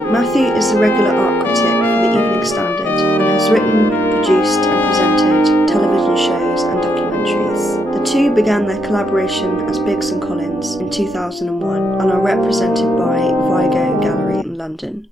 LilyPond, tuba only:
\new Staff \with { instrumentName = "Tuba" } { \clef bass \time 4/4 \key c \minor \tempo 4 = 84 f,2 bes,,4 d,8 r8 | ees,4 g,4 aes,2 | f,1 | g,2.~ g,8 r8 |
c,2. ees,4 | }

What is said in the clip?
Matthew is the regular art critic for the Evening Standard and has written, produced, and presented television shows and documentaries. The two began their collaboration as Biggs and Collings in 2001 and are represented by Vigo Gallery in London.